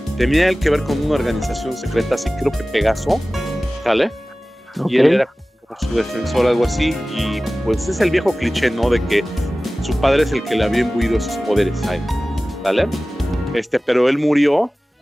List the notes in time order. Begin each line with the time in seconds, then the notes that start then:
Already playing: G#3 C#4 D#4 F4 C#5
0.07 C#2, closed hi-hat
0.20 kick, closed hi-hat
0.34 kick, closed hi-hat
0.48 snare, closed hi-hat
0.61 G#1, kick, closed hi-hat
0.75 F3 G#3 C#4 G#4, closed hi-hat
0.88 G1 A3 D4 F#4 G4 B4, snare
1.02 F#1, closed hi-hat
1.15 E1 F3 A3 C#4 D4 F#4 G4 A4 B4, open hi-hat
1.30 F1, closed hi-hat
1.42 F#1 G#3 C#4 F4 F#4 A#4 F5, kick, closed hi-hat
1.58 closed hi-hat
1.71 closed hi-hat
1.84 G#1 G#3 C#4 F4 F#4 A4, snare, closed hi-hat
1.91 A#4
1.98 C#5, snare
2.13 closed hi-hat
2.25 G#1 F5, kick, closed hi-hat
2.40 closed hi-hat
2.53 D#5, kick, closed hi-hat
2.67 closed hi-hat
2.81 F#1, kick, closed hi-hat
2.94 F3 A#3 C#4 A#4, closed hi-hat
3.08 F1, snare
3.21 closed hi-hat
3.34 G1 F3 G#3 A#3 C#4 F4 F#4 A#4 C#5, open hi-hat
3.49 closed hi-hat
3.63 kick, crash
5.81 C#2 C#3 G#3 C#4 D#4 F4 C5, kick, crash
5.96 C4 D#4 G#4 D#5
6.09 D#5, closed hi-hat
6.23 D#2 G#3 C#4 F4 C#5, snare
6.34 A#3 F#4 A#4 G#5, snare, closed hi-hat
6.52 snare
6.62 D#2 G#3 C#4 D#4 F4 C5 F5, kick, closed hi-hat
6.77 G#3 C#4 D#4 F4 C5, kick
6.91 F3 G#3 D#4 G#4, closed hi-hat
7.06 snare
7.17 C#2 D#5, closed hi-hat
7.38 D#5
7.44 C2 C#5, snare, closed hi-hat
7.72 D#2 C#3 D#3 F#3 C#4 D#4 F4 A#4, kick, crash
7.99 D#5, closed hi-hat
8.28 closed hi-hat
8.42 D#2, snare
8.55 snare, closed hi-hat
8.70 snare
8.81 F2 F#3 C#4 D#4 F4 A#4, kick, closed hi-hat
8.95 F3 C#4 D#4 F4 A#4, kick
9.02 F#3
9.10 closed hi-hat
9.24 snare
9.37 D#2, kick, closed hi-hat
9.64 snare, closed hi-hat
9.78 A#1
9.90 A#1 G#3 A#3 C4 C#4 F4 A4, kick, closed hi-hat
9.98 A#4
10.06 A1
10.19 A#1, closed hi-hat
10.33 D#4 C5 D#5
10.46 F5, closed hi-hat
10.60 C2 A#3 C#4 G#4 C#5, snare
10.73 F3 A#3 C#4 A#4 F5, snare, closed hi-hat
11.00 C2 G#3 C4 C#4 F4 A#4 D#5, kick, closed hi-hat
11.13 G#3 C4 C#4 F4 A#4, kick
11.28 F3 A#3 C#4 A#4 F5, closed hi-hat
11.43 snare
11.56 A#1, closed hi-hat
11.83 G#1 G#5, snare, closed hi-hat
12.09 D2 A#5, kick, closed hi-hat
12.37 D#2 D#3 F#3 C#4 D#4 F4 A#4, kick, closed hi-hat
12.65 closed hi-hat
12.79 D#2
12.92 snare, closed hi-hat
13.07 snare
13.19 F2 F#3 C#4 D#4 F4 A#4, kick, closed hi-hat
13.32 F#3 C#4 D#4 F4 A#4, kick
13.47 high tom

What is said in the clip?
Tenía que ver con una organización secreta, así creo que Pegaso, ¿sale? Y él era su defensor, algo así, y pues es el viejo cliché, ¿no? De que su padre es el que le había imbuido sus poderes a él, ¿vale? Este, pero él murió